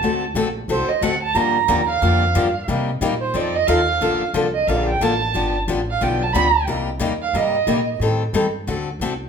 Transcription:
X:1
M:4/4
L:1/16
Q:"Swing" 1/4=180
K:Gm
V:1 name="Violin"
a2 z6 c2 e2 ^f2 a2 | b6 f8- f2 | z6 c2 d2 e2 f4- | [K:Bb] f2 z4 e2 f2 g2 a4- |
a2 z4 f2 g2 a2 =b3 z | z6 f2 e6 z2 | z16 |]
V:2 name="Steel-string acoustic guitar"
[D,A,C^FA]2 z2 [D,A,CFA]2 z2 [D,A,CFA]2 z2 [D,A,CFA]2 z2 | [D,F,B,DG]2 z2 [D,F,B,DG]2 z2 [D,F,B,DG]2 z2 [D,F,B,DG]2 z2 | [C,G,B,EG]2 z2 [C,G,B,EG]2 z2 [F,CEA]2 z2 [F,CEA]2 z2 | [K:Bb] [D,F,B,DA]2 z2 [D,F,B,DA]2 z2 [D,F,B,DA]2 z2 [D,F,B,DA]2 z2 |
[D,F,=B,DG]2 z2 [D,F,B,DG]2 z2 [D,F,B,DG]2 z2 [D,F,B,DG]2 z2 | [C,G,B,EG]2 z2 [C,G,B,EG]2 z2 [C,G,B,EG]2 z2 [C,G,B,EG]2 z2 | [E,G,CGA]2 z2 [E,G,CGA]2 z2 [D,A,C^FA]2 z2 [D,A,CFA]2 z2 |]
V:3 name="Upright bass" clef=bass
D,,4 B,,,4 C,,2 z2 D,,4 | G,,4 E,,4 F,,4 G,,4 | C,4 B,,4 F,,4 E,,4 | [K:Bb] B,,,2 z2 C,,4 B,,,4 A,,,4 |
G,,,4 A,,,4 =B,,,4 D,,4 | C,,4 E,,4 G,,4 B,,4 | A,,4 G,,4 D,,4 C,,4 |]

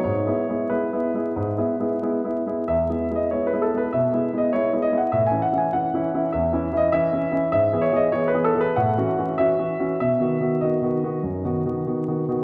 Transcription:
X:1
M:4/4
L:1/16
Q:1/4=96
K:E
V:1 name="Grand piano"
c4 B8- B2 z2 | e3 d c B A B e3 d c2 d f | e g f g f4 e3 d e4 | e2 c d c B A B f4 e4 |
e4 d8 z4 |]
V:2 name="Grand piano"
(3G,,2 [G,B,E]2 [G,B,E]2 (3[G,B,E]2 [G,B,E]2 [G,B,E]2 (3G,,2 [G,B,E]2 [G,B,E]2 (3[G,B,E]2 [G,B,E]2 [G,B,E]2 | (3E,,2 [G,B,E]2 [G,B,E]2 (3[G,B,E]2 [G,B,E]2 [G,B,E]2 (3B,,2 [G,B,E]2 [G,B,E]2 (3[G,B,E]2 [G,B,E]2 [G,B,E]2 | (3A,,2 [E,CE]2 [E,CE]2 (3[E,CE]2 [E,CE]2 [E,CE]2 (3E,,2 [E,CE]2 [E,CE]2 (3[E,CE]2 [E,CE]2 [E,CE]2 | (3G,,2 [E,B,G]2 [E,B,G]2 (3[E,B,G]2 [E,B,G]2 [E,B,G]2 (3A,,2 [E,CF]2 [E,CF]2 (3[E,CF]2 [E,CF]2 [E,CF]2 |
(3B,,2 [D,B,F]2 [D,B,F]2 (3[D,B,F]2 [D,B,F]2 [D,B,F]2 (3F,,2 [D,B,F]2 [D,B,F]2 (3[D,B,F]2 [D,B,F]2 [D,B,F]2 |]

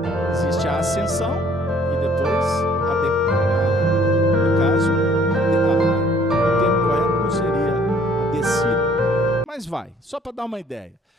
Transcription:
X:1
M:3/4
L:1/16
Q:1/4=58
K:Cmix
V:1 name="Alto saxophone"
c2 e2 d2 c2 A2 B2 | c4 B4 c3 z | [K:Gdor] B2 A2 G2 A2 B2 c2 |]
V:2 name="Harp"
[Afa]8 [dad']4 | [cgc']8 [Bgb]2 [cc']2 | [K:Gdor] [dbd']8 [gd'g']4 |]
V:3 name="Harp" clef=bass
[F,,,F,,]2 C,2 [A,CF]2 A,2 [A,CF]2 C,2 | [G,,,G,,]2 E,2 [G,B,E]2 G,2 [G,B,E]2 E,2 | [K:Gdor] B,,,2 B,,2 [G,B,D]2 G,2 [G,B,D]2 B,,2 |]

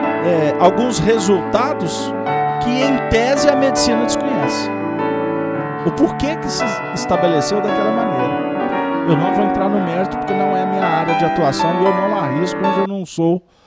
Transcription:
X:1
M:4/4
L:1/16
Q:1/4=113
K:D
V:1 name="Grand piano"
[EAe]12- [EAe]2 z2 | [Af]4 [Ge]4 [Fd]3 [DB] [Ec]3 [CA] | [DB]4 [CA]8- [CA]2 z2 | [Be]4 [Fd]4 [Ec]4 [DB]3 [B,G] |
[C^A]3 [B,G] [^A,F]8 [=Af]4 | [Ge]2 [Bg]4 [ca]2 [db]6 [ca]2 |]
V:2 name="Grand piano"
[A,,,A,,] A, D A, G, A, D A, A,, A, C A, G, A, C A, | (3D,,2 D,2 D2 (3A,2 D2 A,2 (3A,,2 D,2 D2 (3A,2 D2 A,2 | (3A,,2 G,2 E,2 (3G,2 E,2 C2 (3D,,2 D,2 A,2 (3D,2 A,2 F,2 | (3B,,,2 D,2 B,2 (3D,2 B,2 F,2 (3F,,2 D,2 B,2 (3D,2 B,2 F,2 |
(3F,,2 E,2 C2 (3E,2 C2 F,2 (3B,,,2 D,2 B,2 (3D,2 B,2 A,2 | (3G,,2 G,2 E2 (3G,2 E2 B,2 (3G,,2 E,2 C2 (3A2 C2 A,2 |]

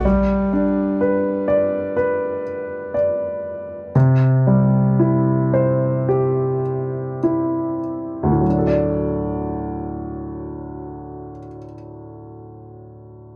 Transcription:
X:1
M:4/4
L:1/8
Q:1/4=54
K:Dmix
V:1 name="Upright piano"
G, D B d B2 d2 | C, G, E c G2 E2 | [D,,A,,F,DAd]8 |]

